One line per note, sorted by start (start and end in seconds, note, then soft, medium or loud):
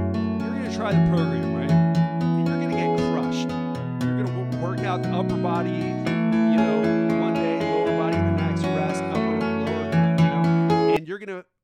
0.00 1.75 F#2 medium
0.00 0.14 C#4 soft
0.00 0.39 E4 medium
0.14 1.42 A3 soft
0.40 1.17 C#4 medium
0.66 1.74 F#4 medium
0.91 1.69 E3 medium
1.17 2.24 C#4 medium
1.43 1.74 A3 soft
1.69 1.94 E3 medium
1.95 3.80 E3 medium
2.21 2.98 B3 soft
2.46 3.22 C#4 medium
2.72 3.81 G#4 medium
2.98 3.49 B3 medium
3.23 3.80 C#4 medium
3.49 4.26 B3 medium
3.75 4.00 B2 medium
4.01 6.07 B2 medium
4.27 5.55 A3 medium
4.52 5.28 D#4 medium
4.78 5.80 F#4 medium
5.03 6.06 F#3 medium
5.29 6.12 D#4 medium
5.55 6.07 A3 medium
5.81 6.12 F#4 medium
6.06 6.32 E3 medium
6.06 8.12 A3 medium
6.32 6.83 E3 medium
6.32 6.84 E4 medium
6.58 7.34 C#4 medium
6.58 7.60 G#4 medium
6.83 7.86 E3 medium
6.83 7.35 E4 medium
7.09 7.59 G#3 soft
7.09 8.38 C#4 medium
7.35 8.63 C#4 soft
7.35 7.86 E4 medium
7.60 8.18 G#3 medium
7.60 8.18 G#4 medium
7.86 8.12 E3 medium
7.86 8.38 E4 soft
8.12 9.98 F#2 medium
8.12 8.37 E3 medium
8.38 8.89 E3 medium
8.38 8.89 C#4 soft
8.64 9.41 C#4 medium
8.64 9.66 F#4 medium
8.89 9.92 E3 medium
8.89 9.40 C#4 soft
9.15 9.98 A3 medium
9.15 9.65 A3 medium
9.41 10.44 C#4 medium
9.41 10.47 C#4 medium
9.67 9.98 A3 medium
9.67 9.98 F#4 medium
9.92 10.18 E3 medium
10.18 10.97 E3 medium
10.44 10.94 B3 medium
10.44 10.95 C#4 medium
10.70 10.97 G#4 medium